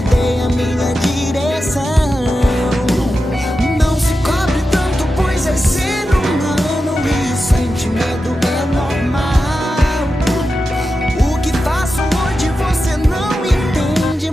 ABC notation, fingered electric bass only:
X:1
M:4/4
L:1/16
Q:"Swing 16ths" 1/4=68
K:Ador
V:1 name="Fingered electric bass" clef=bass
A,,,2 A,,,4 z G,,,4- G,,, A,,,2 _B,,, z | A,,,6 z C,,4- C,, z C,, z ^G,,, | G,,,6 z B,,, B,,,2 G,,, z2 F,,, A,,,2- | A,,,6 z A,,,4- A,,, z C,, _B,,,2 |]